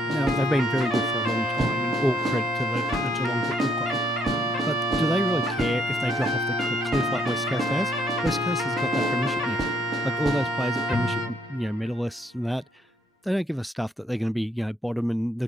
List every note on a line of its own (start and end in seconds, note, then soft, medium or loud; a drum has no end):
0.00 11.23 A#2 medium
0.00 11.23 A#3 medium
0.00 11.23 F4 medium
0.00 0.27 A#4 medium
0.10 snare medium
0.27 0.59 G#4 medium
0.27 concert bass drum medium
0.27 snare loud
0.59 0.81 A#4 medium
0.59 snare soft
0.77 snare medium
0.81 0.85 F5 medium
0.85 0.91 D#5 medium
0.91 1.25 D5 loud
0.91 snare loud
1.25 2.89 C5 loud
1.25 snare medium
1.60 concert bass drum medium
1.60 snare loud
1.93 snare medium
2.25 snare loud
2.59 snare soft
2.75 snare medium
2.89 3.25 G#4 medium
2.89 2.93 D5 medium
2.89 concert bass drum medium
2.89 snare medium
3.25 3.52 A#4 loud
3.25 snare soft
3.43 snare medium
3.52 3.59 F5 medium
3.59 3.86 D#5 loud
3.59 snare loud
3.86 3.90 F5 loud
3.90 4.17 D5 loud
3.90 snare medium
4.17 4.21 F5 medium
4.21 4.54 D5 loud
4.21 4.25 D#5 medium
4.26 concert bass drum medium
4.26 snare medium
4.54 4.57 C5 medium
4.54 5.47 D5 loud
4.59 snare medium
4.93 concert bass drum medium
4.93 snare loud
5.26 snare soft
5.43 snare medium
5.47 5.58 G5 medium
5.47 5.51 A5 medium
5.58 6.09 F5 loud
5.58 concert bass drum medium
5.58 snare medium
5.93 snare soft
6.09 6.22 G5 loud
6.09 snare medium
6.22 6.59 G5 loud
6.22 6.25 A5 loud
6.26 snare loud
6.59 6.81 F5 loud
6.59 snare medium
6.81 6.93 F5 medium
6.81 6.85 G5 medium
6.92 7.15 D#5 loud
6.92 concert bass drum medium
6.92 snare loud
7.15 7.26 D#5 medium
7.15 7.19 F5 medium
7.26 7.48 D5 medium
7.26 snare medium
7.48 7.52 F5 medium
7.52 7.59 D5 medium
7.59 7.92 C5 loud
7.59 snare loud
7.92 7.98 D5 loud
7.92 snare soft
7.98 8.07 C5 medium
8.07 8.18 D5 loud
8.07 snare medium
8.18 8.27 A#4 medium
8.26 8.60 G#4 medium
8.26 concert bass drum medium
8.26 snare medium
8.60 8.77 A#4 medium
8.60 snare soft
8.76 9.22 C5 loud
8.76 snare medium
8.93 snare loud
9.22 9.26 D5 medium
9.22 snare medium
9.26 9.40 C5 medium
9.40 10.89 A#4 medium
9.40 9.43 D5 medium
9.59 concert bass drum medium
9.59 snare medium
9.92 snare medium
10.26 concert bass drum medium
10.26 snare loud
10.59 snare soft
10.76 snare medium
10.89 11.23 A#4 medium
10.89 10.92 C5 medium
10.89 mid tom loud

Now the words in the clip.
Now, they've been very good for a long time, and all credit to the, the Geelong Football Club. But do they really care if they drop off the cliff like West Coast has? West Coast has got that premiership now. Like all those players are premiership, you know, medalists and that they don't give a stuff that they're going to be, you know, bottom and the